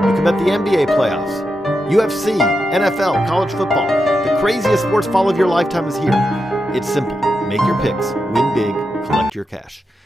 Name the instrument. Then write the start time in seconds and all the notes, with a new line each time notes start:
upright piano
0.00 G1 G2 A#4
0.25 G4
0.46 D4
0.67 G4
0.88 D4 D#5
1.09 G4
1.28 D4
1.47 G4
1.65 D3 D5
1.86 G4
2.04 D4
2.23 G4
2.40 D4 F5
2.59 G4
2.78 D4
2.97 G4
3.13 A#1 G5
3.35 G4
3.53 D4
3.71 G4 F5
3.89 D4 D#5
4.06 G4 D5
4.27 D4 D#5
4.45 G4
4.65 A#1 C5
4.83 D4
5.04 A#3
5.21 G4
5.38 D4 A#4
5.57 G4
5.76 D4
5.94 G4
6.07 C2
6.12 G#5
6.31 D#4
6.51 G#4
6.68 D#4
6.87 G#4
7.07 D#4
7.23 G#4 A#5
7.41 D#4
7.59 C2 C6
7.79 C4
7.98 G#4
8.16 D#4
8.35 G#4 A#5
8.56 D#4
8.75 G#4
8.94 D#4
9.10 D2 A5